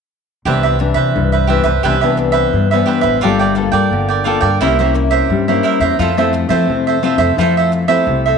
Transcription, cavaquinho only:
0.45 G4 B4 C5 E5
0.63 B4 C5 E5
0.79 muted cavaquinho stroke
0.94 B4 C5 E5
1.32 B4 C5 E5
1.47 G4 B4 C5 E5
1.64 B4 C5 E5
1.83 G4 B4 C5 E5
2.01 B4 C5 E5
2.17 muted cavaquinho stroke
2.32 B4 C5 E5
2.71 B4 C5 E5
2.86 G4 B4 C5 E5
3.01 B4 C5 E5
3.21 F4 A#4 D5 G5
3.39 A#4 D5 G5
3.55 muted cavaquinho stroke
3.72 A#4 D5 G5
4.09 A#4 D5 G5
4.24 F4 A#4 D5 G5
4.41 A#4 D5 G5
4.61 E4 A#4 C5 E5
4.79 A#4 C5 E5
4.94 muted cavaquinho stroke
5.11 A#4 C5 E5
5.48 A#4 C5 E5
5.63 E4 A#4 C5 E5
5.80 A#4 C5 E5
5.99 F4 A4 C5 E5
6.18 A4 C5 E5
6.33 muted cavaquinho stroke
6.49 A4 C5 E5
6.87 A4 C5 E5
7.03 F4 A4 C5 E5
7.18 A4 C5 E5
7.39 F4 A4 C5 E5
7.57 A4 C5 E5
7.72 muted cavaquinho stroke
7.88 A4 C5 E5
8.26 A4 C5 E5

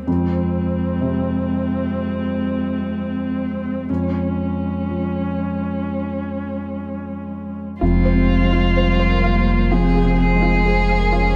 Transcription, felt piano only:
0.07 F2
1.01 C3
3.89 F2
4.89 F3
7.82 F2
8.15 C3
8.44 G#3
8.76 C5
9.09 A#4
9.40 C5
9.72 F2
10.05 C3
10.35 G#3
10.67 C5
10.98 A#4
11.29 C5

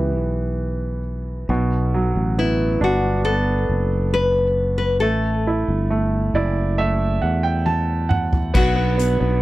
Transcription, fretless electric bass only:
Already playing: C#2
0.16 B1
1.49 B1
2.15 A1
2.81 G1
3.69 F#1
5.02 A1
5.68 G1
6.34 F#1
7.23 E2
8.55 B1
9.21 B1

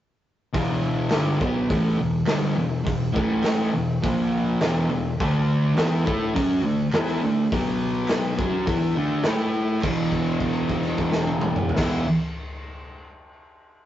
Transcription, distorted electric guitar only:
0.53 E2 B2 E3
1.11 G2 D3 G3
1.40 B2 F#3 B3
1.69 A2 E3 A3
1.97 E2 B2
2.26 G2 D3 G3
2.56 E2 B2
2.85 E2 B2
3.13 A2 E3 A3
3.74 E2 B2
4.03 A#2 F3 A#3
4.61 E2 B2 E3
4.90 E2 B2
5.20 D3 A3 D4
5.76 E3 B3 E4
6.05 A3 E4 A4
6.34 F#3 C#4 F#4
6.63 D3 A3
6.93 E3 B3 E4
7.23 D3 A3
7.52 B2 F#3 B3
8.39 F#3 C#4 F#4
8.67 E3 B3 E4
8.96 D3 A3 D4
9.24 A3 E4 A4
9.82 E2 B2
9.86 E3
11.77 E2 B2 E3

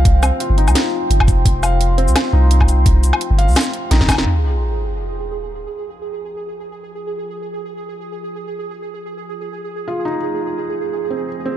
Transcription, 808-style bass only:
Already playing: C2
0.50 G1
0.68 C2
1.10 G1
1.28 F1
1.45 F1
2.08 C2
2.33 C2
3.31 G1
3.48 C2
3.91 A#1
4.09 F1

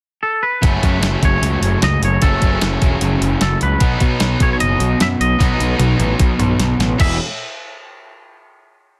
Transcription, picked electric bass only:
0.63 F#1
0.83 F#2
1.01 F#1
1.22 F#1
1.42 C#2
1.62 F#1
1.83 C#2
2.02 F#1
2.22 F#1
2.42 F#1
2.62 F#1
2.82 E1
3.02 F#1
3.21 F#1
3.41 F#1
3.62 C#2
3.81 B1
4.01 B2
4.21 B1
4.40 B1
4.62 F#1
4.80 B1
5.01 F#2
5.20 B1
5.40 B1
5.60 B1
5.79 B1
5.99 A1
6.20 B1
6.39 B1
6.59 B1
6.79 A1
7.00 E1

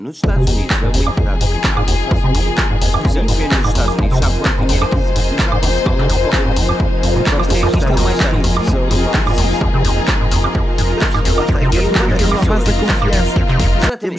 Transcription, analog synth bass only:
0.47 F1
0.94 F1
1.41 F1
1.88 F1
2.35 F1
2.82 F1
3.28 F1
3.75 F1
4.22 F1
4.69 F1
5.16 F1
5.63 F1
6.10 F1
6.56 F1
7.03 F1
7.50 F1
7.97 F1
8.44 F1
8.91 F1
9.38 F1
9.85 F1
10.32 F1
10.78 F1
11.25 F1
11.72 F1
12.19 F1
12.66 F1
13.13 F1
13.60 F1

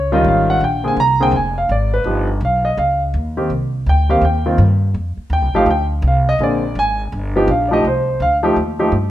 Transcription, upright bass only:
Already playing: C#2
0.24 G#1
0.60 A#1
0.96 C2
1.32 F1
1.69 G#1
2.04 G1
2.41 B1
2.77 C#2
3.14 D#2
3.50 C2
3.86 D2
4.21 D#2
4.58 G2
4.94 F2
5.17 muted upright bass stroke
5.30 D#2
5.42 C2
5.54 A1
5.66 D2
6.02 C2
6.39 A#1
6.75 G#1
7.12 G1
7.48 A#1
7.84 C2
8.20 D2
8.56 D#2
8.92 G2

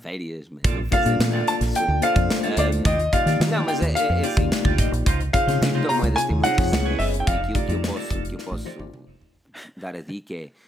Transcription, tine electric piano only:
0.91 A#3 D4 F4 A4 D5
1.05 A#3 D4 F4 A4 D5
2.01 A#3 D4 F4 A4 C5
2.16 A#3 D4 F4 A4 D5
3.13 A#3 D#4 F4 G4 D5
3.26 A#3 D#4 F4 G4 D5
4.22 A#3 D#4 F4 G4 D5
4.36 A#3 D#4 F4 G4 D5
5.33 C4 D#4 F4 G#4 C#5
5.47 C3 D#4 F4 G#4 C#5
6.43 C4 D#4 F4 G#4 C#5
6.58 C4 D#4 F4 G#4 C#5
6.71 B3 C#4 E4 G#4 C#5
7.54 A3 D#4 F4 G4 D5
7.68 A3 D#4 F4 G4 D5
8.65 A3 D#4 F4 G4 C5
8.79 A3 D#4 F4 G4 D5

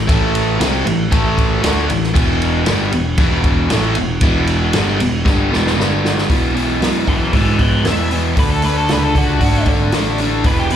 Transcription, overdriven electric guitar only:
0.07 A2 E3 A3
0.60 C3 G3 C4
0.85 A2 E3
1.11 A2 E3 A3
1.63 D3 A3 D4
1.88 A2 E3
2.14 E2 B2 E3
2.66 G2 D3 G3
2.92 E2 B2
3.18 E2 B2 E3
3.70 A2 E3 A3
3.97 E2 B2
4.22 E2 B2 E3
4.75 G2 D3 G3
5.01 E2 B2
5.25 G2 D3 G3
5.51 E2 B2 E3
5.77 G2 D3 G3
6.30 E2 B2 E3
6.54 E2 B2 E3
6.81 E2 B2 E3
7.07 E2 B2 E3
7.33 E2 B2 E3
7.58 E2 B2 E3
7.84 E2 B2 E3
8.11 E2 B2 E3
8.36 D3 A3 D4
8.64 D3 A3 D4
8.90 D3 A3 D4
9.16 D3 A3 D4
9.41 D3 A3 D4
9.67 D3 A3 D4
9.92 D3 A3 D4
10.19 D3 A3 D4
10.44 E2 B2 E3
10.71 E2 B2 E3

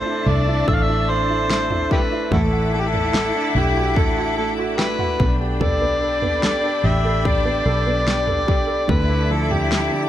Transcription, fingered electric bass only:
0.26 C2
0.68 A1
2.32 A1
3.55 B1
3.96 A1
5.20 B1
6.84 A1
7.66 B1
8.89 D2

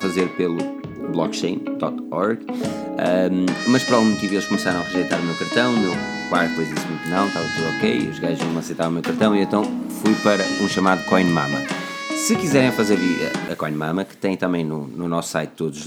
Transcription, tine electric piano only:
Already playing: B3 C#4 D#4 G#4
0.97 B2 A3 C#4
1.02 D4 G#4
1.08 D#4
2.60 A3 C#4
2.65 D#4 G#4
5.89 B3 D#4
5.94 E4 G#4
7.54 A3 C#4
7.58 E4 G#4
9.18 A3 C#4
9.23 D4 G#4
9.30 D#4
12.47 B3 D#4
12.52 E4 G#4

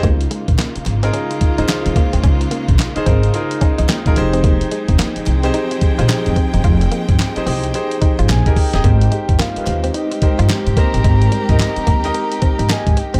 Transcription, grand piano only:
1.03 D#4 F4 G#4 A#4
1.58 D#4 F4 G#4 C5
2.96 D#4 F4 G#4 C5
3.06 D#4 F4 G#4 A#4
3.34 D#4 F4 G#4 A#4
3.62 D#5
3.90 G5
4.06 D#4 F4 G#4 A#4
4.17 D#4 G4 G#4 C5
5.44 D#4 G4 G#4 C5
5.99 D#4 G4 G#4 C5
7.36 D#4 G4 G#4 C5
7.47 D#4 G4 G#4 D#5
7.74 D#4 G4 G#4 C5
8.46 D#4 G4 G#4 A#4
8.74 D#4 G4 G#4 D#5
8.84 D#4 G4 A#4 C5
9.56 D#4 G4 A#4 B4
9.64 C5
10.22 D#4 G4 A#4 C5
10.77 D#4 G4 A#4 C5
11.49 D#4 G4 A#4 D#5
12.04 D#4 G4 A#4 D#5
12.69 D#4 G4 A#4 D#5

